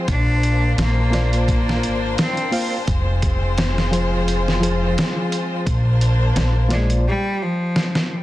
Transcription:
Already playing: violin section F4 C5
0.08 upright bass A#1, violin section A#3 D4, cello D4, kick, closed hi-hat
0.43 closed hi-hat
0.78 upright bass A#1, cello A#3, snare, closed hi-hat
1.11 reed electric piano A#3 F4 C5 D5, snare, closed hi-hat
1.33 closed hi-hat
1.48 cello A#3, kick, closed hi-hat
1.69 snare
1.83 upright bass G#1, closed hi-hat
2.18 cello C4, snare, closed hi-hat
2.37 closed hi-hat
2.51 reed electric piano A#3 F4 C5 F5, open hi-hat
2.88 upright bass F1, violin section G#3 C4 F4, kick, closed hi-hat
3.22 kick, closed hi-hat
3.58 snare, closed hi-hat
3.78 snare
3.91 reed electric piano F3 F4 G#4 C5, closed hi-hat
4.28 closed hi-hat
4.48 snare
4.60 reed electric piano F3 F4 G#4 C5, closed hi-hat
4.98 snare, closed hi-hat
5.32 closed hi-hat
5.66 upright bass A#1, violin section A#3 D4 C5, kick, closed hi-hat
6.01 closed hi-hat
6.36 upright bass A#1, snare, closed hi-hat
6.69 reed electric piano A#3 F4 C5 D5, snare, closed hi-hat
6.73 cello G#3
6.90 closed hi-hat
7.08 cello G3
7.42 cello F3
7.76 snare
7.95 snare

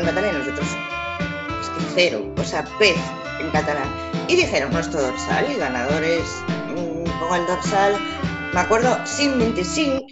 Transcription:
Already playing: clean electric guitar C4 A4
0.02 fingered electric bass D2, reed electric piano D3 D4 F4 E5, tenor saxophone D4, string section D5 D6, kick, snare, closed hi-hat, tambourine
0.32 closed hi-hat
0.47 fingered electric bass E2
0.60 clean electric guitar F3 A3 E4 A4, tenor saxophone F4, snare, closed hi-hat, tambourine
0.90 fingered electric bass D2, tenor saxophone F4, closed hi-hat
1.06 fingered electric bass F2
1.19 tenor saxophone D4, kick, snare, closed hi-hat, tambourine
1.35 clean electric guitar D4 B4
1.48 fingered electric bass F2, clean electric guitar C4 A4, tenor saxophone E4, kick, closed hi-hat
1.64 clean electric guitar B3 G4
1.78 clean electric guitar F3 A3 E4 F4 A4, reed electric piano D4 F4 E5, snare, closed hi-hat, tambourine
1.93 clean electric guitar G3 E4
2.08 fingered electric bass A2, reed electric piano D4 F4 G4, closed hi-hat
2.22 fingered electric bass C#2
2.37 fingered electric bass C2, reed electric piano C3 C4 A4 E5, string section E5 E6, kick, snare, closed hi-hat, tambourine
2.66 tenor saxophone C4, closed hi-hat
2.81 fingered electric bass D2
2.95 clean electric guitar G3 C4 E4 A4, snare, closed hi-hat, tambourine
3.12 clean electric guitar E3 C4
3.24 fingered electric bass C2, tenor saxophone D4, clean electric guitar D4, closed hi-hat
3.40 fingered electric bass E2, clean electric guitar G3 E4
3.48 tenor saxophone F4
3.54 clean electric guitar B3 G4, tenor saxophone E4, kick, snare, closed hi-hat, tambourine
3.69 clean electric guitar C4 A4
3.84 fingered electric bass E2, kick, closed hi-hat
4.13 clean electric guitar G3 C4 E4 A4, reed electric piano C4 A4 B4, snare, closed hi-hat, tambourine
4.20 string section F4 F5
4.27 fingered electric bass G2, string section G4 G5
4.36 string section A4 A5
4.42 fingered electric bass E2, reed electric piano C4 A4 E5, string section B4 B5, kick, closed hi-hat
4.51 string section C5 C6
4.57 fingered electric bass D#2, string section D5 D6
4.65 string section E5 E6
4.71 fingered electric bass D2, reed electric piano D3 D4 F4 D5, string section F5 F6, kick, snare, closed hi-hat, tambourine
4.80 reed electric piano F5
5.01 tenor saxophone C4, closed hi-hat
5.15 fingered electric bass E2
5.30 clean electric guitar F3 A3 E4 A4, snare, closed hi-hat, tambourine
5.58 fingered electric bass D2, tenor saxophone D4, closed hi-hat
5.74 fingered electric bass F2
5.87 tenor saxophone D4, kick, snare, closed hi-hat, tambourine
6.04 clean electric guitar D4 B4
6.17 fingered electric bass F2, clean electric guitar C4 A4, tenor saxophone F4, kick, closed hi-hat
6.33 clean electric guitar B3 G4
6.47 clean electric guitar F3 A3 E4 F4 A4, reed electric piano D4 F4 E5, snare, closed hi-hat, tambourine
6.63 clean electric guitar G3 E4
6.77 fingered electric bass A2, reed electric piano D4 F4 F5, closed hi-hat
6.91 fingered electric bass C#2
7.05 fingered electric bass C2, reed electric piano C3 C4 A4 E5, tenor saxophone C4, string section G5 G6, kick, snare, closed hi-hat, tambourine
7.35 closed hi-hat
7.50 fingered electric bass D2
7.64 fingered electric bass C2, clean electric guitar G3 C4 E4 A4, tenor saxophone E4, snare, closed hi-hat, tambourine
7.80 clean electric guitar E3 C4
7.94 clean electric guitar D4, tenor saxophone E4, snare, closed hi-hat
8.08 fingered electric bass E2, clean electric guitar G3 E4
8.17 tenor saxophone C#4
8.23 clean electric guitar B3 G4, tenor saxophone D4, kick, snare, closed hi-hat, tambourine
8.38 clean electric guitar C4 A4
8.52 fingered electric bass E2, kick, closed hi-hat
8.75 tenor saxophone C#4
8.81 clean electric guitar G3 C4 E4 A4, reed electric piano C4 A4 E5, tenor saxophone D4, snare, closed hi-hat, tambourine
8.89 string section E4 E5
8.97 string section F4 F5
9.04 string section G4 G5
9.11 fingered electric bass G2, reed electric piano C4 A4 E5, string section A4 A5, closed hi-hat
9.20 string section B4 B5
9.25 fingered electric bass D#2, string section C5 C6
9.33 string section D5 D6
9.39 fingered electric bass D2, reed electric piano D3 F3 D4 E5, tenor saxophone E4, string section E5 E6, kick, snare, closed hi-hat, tambourine
9.69 closed hi-hat
9.84 fingered electric bass E2

